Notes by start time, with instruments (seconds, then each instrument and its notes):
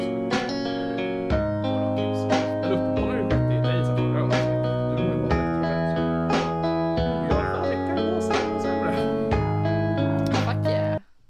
Already playing: clean electric guitar A#2 F#3 A#3 C#4
0.30 clean electric guitar B3, snare, closed hi-hat
0.49 clean electric guitar C#4
0.64 clean electric guitar A#3, closed hi-hat
0.97 clean electric guitar F#3, closed hi-hat
1.30 clean electric guitar G#2 D#4, kick, closed hi-hat
1.64 clean electric guitar C4, closed hi-hat
1.97 clean electric guitar G#3, closed hi-hat
2.29 clean electric guitar D#4, snare, closed hi-hat
2.63 clean electric guitar C4, closed hi-hat
2.97 clean electric guitar G#3, kick, closed hi-hat
3.30 fretless electric bass B1, clean electric guitar B2 D#4, kick, closed hi-hat
3.64 clean electric guitar B3, closed hi-hat
3.97 fretless electric bass B1, clean electric guitar F#3, closed hi-hat
4.30 clean electric guitar D#4, snare, closed hi-hat
4.64 clean electric guitar B3, closed hi-hat
4.97 fretless electric bass D#2, clean electric guitar F#3, closed hi-hat
5.30 fretless electric bass E2, clean electric guitar E3 G#4, kick, closed hi-hat
5.63 clean electric guitar E4, closed hi-hat
5.96 fretless electric bass E2, clean electric guitar B3, closed hi-hat
6.30 clean electric guitar G#4, snare, closed hi-hat
6.64 clean electric guitar E4, closed hi-hat
6.97 fretless electric bass E2, clean electric guitar B3, kick, closed hi-hat
7.30 clean electric guitar F#2 G#4, fretless electric bass F#2, kick, closed hi-hat
7.64 clean electric guitar C#4, closed hi-hat
7.97 fretless electric bass F#2, clean electric guitar A3, closed hi-hat
8.31 clean electric guitar G#4, snare, closed hi-hat
8.64 clean electric guitar C#4, closed hi-hat
8.97 fretless electric bass F#1, clean electric guitar A3, closed hi-hat
9.31 fretless electric bass G#1, clean electric guitar G#2 G#4, kick, closed hi-hat
9.65 clean electric guitar E4, closed hi-hat
9.98 fretless electric bass G#1, clean electric guitar C#4, closed hi-hat
10.31 fretless electric bass G#1, clean electric guitar G#2, snare, closed hi-hat
10.65 clean electric guitar D#4, closed hi-hat